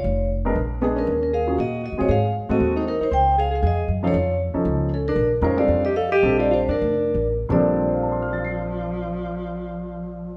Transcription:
0.00 0.27 F4 medium
0.00 0.29 C#5 medium
0.04 0.53 F1 medium
0.45 0.55 G#3 medium
0.45 0.55 B3 medium
0.45 0.55 D4 medium
0.45 0.55 A#4 medium
0.55 1.04 A#1 medium
0.81 1.07 G#3 medium
0.81 0.88 B3 medium
0.81 1.07 B3 soft
0.81 1.07 D4 medium
0.81 1.07 G#4 medium
0.81 0.90 G#4 medium
0.95 1.19 C#4 medium
0.95 1.22 A#4 medium
1.07 1.55 D#2 medium
1.20 1.31 C#4 medium
1.20 1.33 A#4 medium
1.33 1.56 G#4 medium
1.33 1.59 F5 medium
1.47 1.57 F#3 medium
1.47 1.57 C#4 soft
1.47 1.57 F4 soft
1.47 1.57 G#4 medium
1.58 1.90 A#2 medium
1.58 1.82 F#4 medium
1.58 1.83 D#5 medium
1.83 1.97 F#4 medium
1.83 2.00 D#5 medium
1.92 2.00 C#3 medium
1.98 2.08 A#2 medium
1.98 2.08 G#3 medium
1.98 2.08 C4 medium
1.98 2.08 F4 medium
1.98 2.08 F#4 soft
1.98 2.08 G#4 medium
1.98 2.10 C#5 medium
2.08 2.46 G#2 medium
2.08 2.32 G#4 medium
2.08 2.34 F5 medium
2.49 2.59 A2 medium
2.49 2.84 G#3 medium
2.49 2.84 C4 medium
2.49 2.73 F#4 medium
2.49 2.84 F#4 medium
2.49 2.84 A4 medium
2.49 2.74 D#5 medium
2.60 2.98 D#2 medium
2.75 2.85 D#4 medium
2.75 2.86 C5 medium
2.87 3.00 D#4 medium
2.87 3.02 A#4 medium
3.01 3.11 D#4 medium
3.01 3.12 C5 medium
3.01 muted upright bass stroke soft
3.11 3.60 C#2 medium
3.11 3.35 C5 medium
3.11 3.36 G5 loud
3.38 3.50 G#4 medium
3.38 3.53 F5 medium
3.51 3.61 G#4 medium
3.55 3.65 F5 medium
3.62 3.86 F2 medium
3.62 3.86 G#4 medium
3.67 3.89 D#5 medium
3.88 4.12 F#2 medium
4.03 4.13 F3 medium
4.03 4.13 C#4 medium
4.03 4.13 D#4 medium
4.03 4.37 F4 medium
4.03 4.13 A4 medium
4.08 4.39 C#5 medium
4.14 4.51 F2 medium
4.54 4.88 F3 medium
4.54 4.88 C#4 medium
4.54 4.88 D#4 medium
4.54 4.88 A4 medium
4.54 muted upright bass stroke soft
4.65 5.14 C#2 medium
4.93 5.05 C#4 medium
4.93 5.07 A4 medium
5.08 5.31 D4 medium
5.08 5.30 A#4 medium
5.16 5.40 A#1 medium
5.41 5.66 F2 medium
5.41 5.55 G#3 medium
5.41 5.55 C#4 medium
5.41 5.56 D#4 medium
5.41 5.56 F4 medium
5.41 5.56 A#4 medium
5.41 5.58 C5 medium
5.57 5.80 G3 medium
5.57 5.80 C4 medium
5.57 5.81 D4 medium
5.57 5.82 F4 medium
5.57 5.81 A4 medium
5.57 5.85 D5 medium
5.68 6.20 F2 medium
5.85 5.95 G4 medium
5.85 5.95 D#5 medium
5.96 6.10 A4 medium
5.96 6.10 F5 medium
6.12 6.38 G4 medium
6.12 6.41 D#5 medium
6.23 6.66 A#1 medium
6.23 6.66 G3 medium
6.23 6.66 C4 medium
6.23 6.66 D4 medium
6.23 6.66 A4 medium
6.39 6.50 F4 medium
6.39 6.53 D5 medium
6.51 6.59 F4 medium
6.51 6.61 C5 medium
6.68 6.81 F2 medium
6.68 7.31 D4 medium
6.68 7.32 A#4 medium
6.82 7.12 F1 medium
7.14 7.47 A1 medium
7.49 10.37 A#1 medium
7.49 10.37 A#2 medium
7.49 10.37 F3 medium
7.49 10.37 G3 medium
7.49 10.37 C4 medium
7.49 10.37 D4 medium
7.49 10.37 A4 medium
7.49 10.37 D5 medium
7.88 10.37 C5 soft
7.95 10.37 F5 soft
8.03 10.37 A5 soft
8.12 10.37 C6 soft
8.22 10.37 F6 soft
8.33 10.37 A6 soft
8.45 10.37 C7 soft

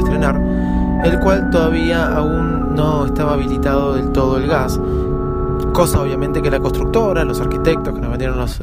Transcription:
0.00 0.99 F#1 medium
0.00 0.99 F#2 medium
0.00 0.99 F#3 medium
0.00 0.99 B3 medium
0.00 0.99 D4 medium
0.06 0.99 D5 loud
1.02 4.48 F#1 medium
1.02 4.48 F#2 medium
1.02 4.48 F3 medium
1.02 4.48 B3 medium
1.02 4.48 C#4 medium
1.02 2.04 B4 loud
2.07 2.54 A4 medium
2.62 4.48 G#4 medium
4.51 7.75 F#1 medium
4.51 7.74 F#2 medium
4.51 7.74 C#3 soft
4.51 7.75 A3 medium
4.51 7.75 C#4 medium
4.51 7.75 F#4 soft
4.51 7.75 A4 medium

